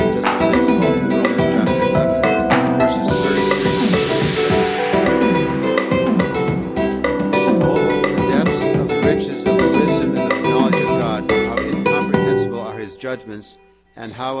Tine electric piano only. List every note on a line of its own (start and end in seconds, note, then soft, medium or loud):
0.00 0.48 G3 medium
0.00 0.49 B3 medium
0.00 0.50 D4 medium
0.00 0.50 F#4 medium
0.00 0.51 B4 medium
0.51 2.46 G3 medium
0.51 2.47 B3 medium
0.51 2.48 C4 medium
0.51 2.48 E4 medium
0.56 2.49 B4 medium
1.67 1.93 C5 medium
1.95 2.21 E5 medium
2.23 2.50 F#5 medium
2.50 3.05 G3 medium
2.50 3.08 B3 medium
2.50 3.08 C4 medium
2.50 3.09 E4 medium
2.50 3.09 B4 medium
2.50 2.78 G5 medium
2.80 3.06 A5 medium
3.06 5.01 G3 medium
3.06 5.02 D4 medium
3.06 4.47 F#4 medium
3.11 4.48 B4 medium
4.50 4.77 A4 medium
4.50 4.77 F#5 medium
4.78 4.92 B4 medium
4.78 4.92 G5 medium
4.93 5.20 F#4 medium
4.93 5.20 D5 medium
5.04 7.28 G3 medium
5.04 7.28 C4 medium
5.04 7.01 E4 medium
5.09 7.02 B4 medium
7.05 7.32 D4 medium
7.05 7.31 B4 medium
7.33 7.47 F#4 medium
7.33 7.47 D5 medium
7.48 7.75 E4 medium
7.48 7.74 C5 medium
7.59 9.54 G3 medium
7.59 9.55 D4 medium
7.59 9.56 F#4 medium
7.64 9.56 B4 medium
9.57 11.80 G3 medium
9.57 11.81 C4 medium
9.57 11.82 E4 medium
9.62 11.83 B4 medium
12.14 12.40 G3 medium
12.14 12.40 D4 medium
12.14 12.40 F#4 medium
12.14 12.40 B4 medium